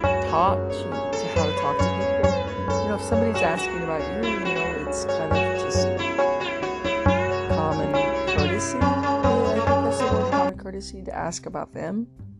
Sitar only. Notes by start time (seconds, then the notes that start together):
0.04 F#4
0.27 C#5
0.70 C#5
0.92 C#5
1.13 A4
1.36 B4
1.57 C#5
1.79 C#5
2.00 C#5
2.24 C5
2.39 B4
2.47 C#5
2.70 A4
3.14 C#5
3.35 F#4
3.57 F#4
3.99 C#5
4.23 E4
4.45 F#4
4.55 F#4
5.08 C#5
5.32 F#4 C#5
5.54 C#5
5.77 C#5
5.97 E4 C#5
6.18 F#4 C#5
6.40 E4 C#5
6.63 F#4 C#5
6.84 E4 C#5
7.08 F#4
7.30 C#5
7.50 C#5
7.71 C#5
7.94 E4
8.14 C#5
8.27 F#4
8.38 E4
8.81 C#4
9.03 C#4
9.23 B3
9.44 C#5
9.56 A3
9.67 C#4
9.90 C#5
10.00 B3
10.32 C#4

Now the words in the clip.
taught to to how to talk to people you know, if somebody's asking about you, you know, it's kind of just common courtesy. Yeah, I think that's the word, common courtesy to ask about them.